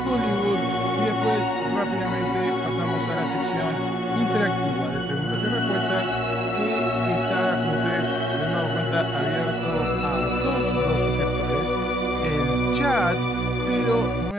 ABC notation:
X:1
M:12/8
L:1/8
Q:3/8=51
K:F#phr
V:1 name="Violin section"
c'3 ^a2 b c' b a c'3 | f'3 e'3 f' f' g' f'3 | e'3 d'8- d' |]
V:2 name="Violin section"
[Ff] [Ff]3 [Ff]3 [Ff]3 [Ff]2 | z [Fe]3 [Fe]3 [Fe]3 [Fe]2 | [Bd] [Bd]3 [Bd]3 [Bd]3 [Bd]2 |]
V:3 name="Viola section"
[CF] [CF]3 [CF]3 [CF]3 [CF]2 | z [CF]3 [CF]3 [CF]3 [CF]2 | [B,F] [B,F]3 [B,F]3 [B,F]3 [B,F]2 |]
V:4 name="Cello section" clef=bass
^A,,3 A,,3 A,,3 A,,3 | ^A,,3 A,,3 A,,3 A,,3 | B,,3 B,,3 B,,3 B,,3 |]
V:5 name="Double bass section" clef=bass
^A,,,3 A,,,3 A,,,3 A,,,3 | ^A,,,3 A,,,3 A,,,3 A,,,3 | B,,,3 B,,,3 B,,,3 B,,,3 |]